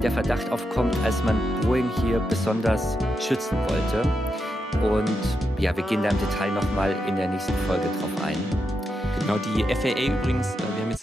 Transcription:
Already playing: F#3 A#3 C#4 E4
0.07 C#2
0.24 F#1 A#3, closed hi-hat
0.41 closed hi-hat
0.59 closed hi-hat
0.76 A#1 F#3 A#3 C#4 E4 F#4
0.93 C#2 F#4, snare, closed hi-hat, tambourine
1.27 F#1 F#3 A#3 C#4 E4, kick, closed hi-hat
1.62 F#4, kick, closed hi-hat
1.97 F#1 F#3 A#3 C#4 E4, kick, closed hi-hat
2.31 F#2, snare, closed hi-hat, tambourine
2.65 B1 A3 B3 D4 F#4, kick, closed hi-hat
2.83 F#1
3.00 B1 A3, closed hi-hat
3.17 closed hi-hat
3.35 closed hi-hat
3.51 B1 A3 B3 D4 E4 F#4
3.69 A1, snare, closed hi-hat, tambourine
4.03 B1 A3 B3 D4 A4, kick, closed hi-hat
4.38 D4, closed hi-hat
4.72 A1 A3 B3 D4 F#4, kick, closed hi-hat
5.07 snare, closed hi-hat, tambourine
5.24 B1
5.41 C2, closed hi-hat
5.58 D2
5.77 G3
6.10 G1 G3 B3 D4 F#4, kick, snare, crash
6.29 D4
6.62 G1 G3 B3 D4 F#4, kick, snare
6.81 B3
7.15 B3
7.48 G1 G3 B3 D4 F#4, kick, snare, crash
7.83 snare
8.00 snare
8.17 snare
8.34 snare
8.51 G1 G3 A3 D4 F#4, kick, closed hi-hat
8.58 B3
8.69 closed hi-hat
8.86 B3, closed hi-hat
9.03 G1
9.21 D4, snare, closed hi-hat
9.55 A1 G3 C4 D4 F#4 B4, kick, closed hi-hat
9.90 B3, closed hi-hat
10.06 G1 G3 B3 D4 F#4
10.24 G2, kick, closed hi-hat
10.59 A3, snare, closed hi-hat
10.93 G1, closed hi-hat

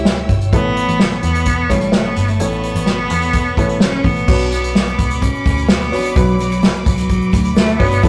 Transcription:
Already playing: C#2 C#3 C#4 E4 G4 C#5 G5 E6
0.05 snare
0.18 closed hi-hat
0.29 G1, kick, closed hi-hat
0.41 closed hi-hat
0.52 A1 A2 B3 C#4 E4 A4 B4 A5 C#6, kick, closed hi-hat
0.77 closed hi-hat
0.88 A1, closed hi-hat
1.00 snare
1.11 closed hi-hat
1.23 E2 B3, closed hi-hat
1.35 closed hi-hat
1.45 kick, closed hi-hat
1.69 A1 G3 C#4 E4 A4 C#5, kick, snare, closed hi-hat
1.81 closed hi-hat
1.92 A3, snare
2.06 B3
2.16 G1, closed hi-hat
2.28 A3, closed hi-hat
2.40 A1 A2 B3 C#4 E4 A4 C#5, closed hi-hat
2.52 closed hi-hat
2.63 closed hi-hat
2.75 A1, closed hi-hat
2.86 snare
3.10 E2, closed hi-hat
3.22 closed hi-hat
3.33 kick, closed hi-hat
3.46 closed hi-hat
3.57 A1 C#4 E4 A4 B4, kick, closed hi-hat
3.69 closed hi-hat
3.80 C#4, snare
4.04 A1 B3, kick, open hi-hat
4.16 closed hi-hat
4.28 B1 B2 C#4 D4 F#4 B4 B5 D6, kick, crash, shaker
4.40 closed hi-hat, shaker
4.52 B3, closed hi-hat, shaker
4.63 closed hi-hat, shaker
4.75 snare, shaker
4.87 closed hi-hat, shaker
4.98 C#2, kick, closed hi-hat, shaker
5.10 closed hi-hat, shaker
5.22 C#4, kick, closed hi-hat, shaker
5.35 shaker
5.45 D2, kick, closed hi-hat, shaker
5.57 closed hi-hat, shaker
5.68 B3, snare, shaker
5.80 closed hi-hat, shaker
5.92 A1 C#4 D4 F#4 B4, open hi-hat
6.03 closed hi-hat, shaker
6.15 B1 B2 F#3 C#4 D4 F#4 B4, kick, closed hi-hat, shaker
6.27 closed hi-hat, shaker
6.38 F#3, closed hi-hat, shaker
6.50 closed hi-hat, shaker
6.62 snare, shaker
6.74 closed hi-hat, shaker
6.86 C#2 F#3, kick, closed hi-hat, shaker
6.97 closed hi-hat, shaker
7.09 kick, closed hi-hat, shaker
7.22 shaker
7.32 D2, kick, closed hi-hat, shaker
7.44 closed hi-hat, shaker
7.55 A3, snare, shaker
7.67 closed hi-hat, shaker
7.79 G1 B3 C#4 D4 F#4 B4, kick, open hi-hat
7.90 closed hi-hat, shaker
8.02 A1 A2 A3 D4 E4 A4 D5 A5 E6, kick, closed hi-hat, shaker

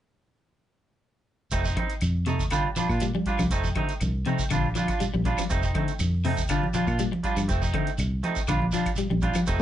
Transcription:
1.51 F1 A3 C4 D#4, kick, closed hi-hat, shekere
1.65 C4 D#4, shekere
1.76 C4 D#4, muted clean electric guitar stroke, kick, closed hi-hat, high conga, claves
1.90 closed hi-hat, shekere
2.01 F2, closed hi-hat, claves, shekere
2.26 C3 A3 D#4, closed hi-hat, high conga, shekere
2.39 kick, shekere
2.50 A#1 D3 G3 D4 F4, kick, closed hi-hat, claves, shekere
2.76 F3 G3 D4 F4, closed hi-hat, shekere
2.89 A#2 D4 F4, kick, claves, shekere
3.00 G3, closed hi-hat, shekere
3.15 G3, high conga
3.26 G3 D4 F4, kick, closed hi-hat, shekere
3.39 C2 F3, high conga, claves, shekere
3.51 F1 A3 C4 D#4, kick, closed hi-hat, shekere
3.64 shekere
3.75 D3 A3 C4 D#4, kick, closed hi-hat, high conga, claves
3.89 closed hi-hat, shekere
4.00 C2, closed hi-hat, high conga, claves, shekere
4.25 C3 A3 C4 D#4, closed hi-hat, high conga, shekere
4.39 kick, shekere
4.50 A#1 D3 G3 D4 F4, kick, closed hi-hat, claves, shekere
4.75 F3 G3 D4 F4, closed hi-hat, shekere
4.88 D4 F4, kick, closed hi-hat, claves, shekere
5.00 G3, muted fingered electric bass stroke, closed hi-hat, shekere
5.14 A#1 G3, high conga
5.25 G3 D4 F4, kick, closed hi-hat, high conga, shekere
5.38 F3, muted fingered electric bass stroke, closed hi-hat, high conga, claves, shekere
5.50 F1 A3 C4 D#4, kick, closed hi-hat, shekere
5.63 C4 D#4, shekere
5.75 D3 A3 C4 D#4, kick, closed hi-hat, high conga, claves
5.88 closed hi-hat, shekere
5.99 F2, closed hi-hat, high conga, claves, shekere
6.24 C3 A3 C4 D#4, open hi-hat, high conga, shekere
6.37 kick, shekere
6.48 A#1 D3 G3 D4 F4, kick, closed hi-hat, claves, shekere
6.63 high conga
6.74 F3 G3 D4 F4, closed hi-hat, shekere
6.87 A#2 D4 F4, kick, claves, shekere
6.99 G3, closed hi-hat, shekere
7.12 muted clean electric guitar stroke, high conga
7.23 G3 D4 F4, kick, closed hi-hat, shekere
7.37 G2 F3, high conga, claves, shekere
7.48 F1 A3 C4, muted clean electric guitar stroke, kick, closed hi-hat, shekere
7.62 C4 D#4, shekere
7.73 D3 A3 C4 D#4, kick, closed hi-hat, high conga, claves
7.87 closed hi-hat, shekere
7.98 C2, closed hi-hat, claves, shekere
8.23 A3 C4 D#4, closed hi-hat, high conga, shekere
8.36 kick, shekere
8.47 A#1 D3 G3 D4 F4, kick, closed hi-hat, claves, shekere
8.62 high conga
8.72 F3 G3 D4 F4, closed hi-hat, shekere
8.85 kick, closed hi-hat, claves, shekere
8.96 G3, muted fingered electric bass stroke, closed hi-hat, shekere
9.10 A#1 G3, high conga
9.21 G3 D4 F4, kick, closed hi-hat, high conga, shekere
9.34 F3, muted fingered electric bass stroke, closed hi-hat, high conga, claves, shekere
9.46 F1 A3 C4 D#4, kick, closed hi-hat, shekere

